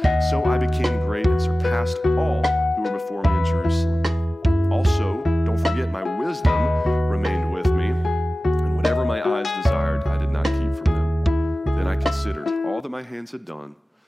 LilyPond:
<<
  \new Staff \with { instrumentName = "Ukulele" } { \time 4/4 \key cis \minor \tempo 4 = 75 <dis'' fis''>8 fis'8 b'8 fis'8 b'8 fis'8 fis''8 b'8 | <b' e''>8 e'8 gis'8 e'8 gis'8 e'8 e''8 gis'8 | <b' dis''>8 fis'8 gis'8 fis'8 gis'8 fis'8 dis''8 fis'16 gis'16 | <cis'' e''>8 gis'8 e'8 gis'8 e'8 gis'8 e''8 e'8 | }
  \new Staff \with { instrumentName = "Fingered electric bass" } { \clef bass \time 4/4 \key cis \minor dis,8 dis,4 e,4 dis,4 r8 | e,8 e,4 fis,4 e,4 r8 | dis,8 dis,4 e,4 dis,4 r8 | cis,8 cis,4 dis,4 cis,4 r8 | }
  \new DrumStaff \with { instrumentName = "Drums" } \drummode { \time 4/4 bd4 ss8 bd8 r4 ss8 ss8 | bd4 ss8 bd8 bd4 ss4 | bd4 ss8 bd8 r4 ss4 | bd4 ss8 bd8 bd4 ss8 ss8 | }
>>